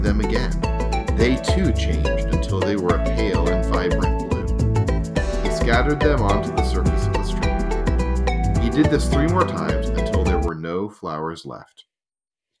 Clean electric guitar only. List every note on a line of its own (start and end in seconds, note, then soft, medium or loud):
0.24 0.30 F#4 medium
0.24 0.30 A4 medium
0.35 0.44 G4 medium
0.35 0.44 B4 medium
0.80 0.87 G4 medium
0.80 0.86 B4 medium
0.92 1.01 F#4 medium
0.92 1.00 A4 medium
1.20 1.29 E4 medium
1.20 1.29 G4 medium
1.48 1.57 F#4 medium
1.48 1.57 A4 medium
2.05 2.14 G4 medium
2.05 2.14 B4 medium
2.33 2.42 E4 medium
2.33 2.42 B4 medium
2.62 2.71 F#4 medium
2.62 2.70 A4 medium
3.06 3.13 A4 medium
3.06 3.12 C#5 medium
3.18 3.27 G4 medium
3.18 3.26 B4 medium
3.46 3.55 E4 medium
3.46 3.55 A4 medium
3.75 3.84 A4 medium
3.75 3.83 C#5 medium
4.32 4.41 G4 medium
4.32 4.40 B4 medium
4.76 4.83 F#4 medium
4.76 4.82 A4 medium
4.88 4.97 E4 medium
4.88 4.97 G4 medium
5.17 5.26 G4 medium
5.17 5.25 B4 loud
5.45 5.54 F#4 medium
5.45 5.53 A4 medium
5.73 5.82 E4 medium
5.73 5.82 G4 medium
6.01 6.10 G4 medium
6.01 6.10 B4 medium
6.30 6.39 G4 medium
6.30 6.38 B4 medium
6.58 6.67 F#4 medium
6.58 6.66 A4 medium
7.14 7.23 E4 medium
7.14 7.23 G4 medium
7.43 7.52 G4 medium
7.43 7.51 B4 medium
7.71 7.80 F#4 medium
7.71 7.80 A4 medium
7.88 7.94 E4 medium
7.88 7.94 G4 medium
7.99 8.15 G4 medium
7.99 8.14 B4 medium
8.84 8.93 F#4 medium
8.84 8.93 A4 medium
9.12 9.22 E4 medium
9.12 9.21 G4 medium
9.41 9.50 G4 medium
9.41 9.49 B4 medium
9.69 9.78 A4 medium
9.69 9.78 C#5 loud
9.97 10.06 G4 medium
9.97 10.06 B4 medium
10.26 10.35 E4 medium
10.26 10.34 A4 medium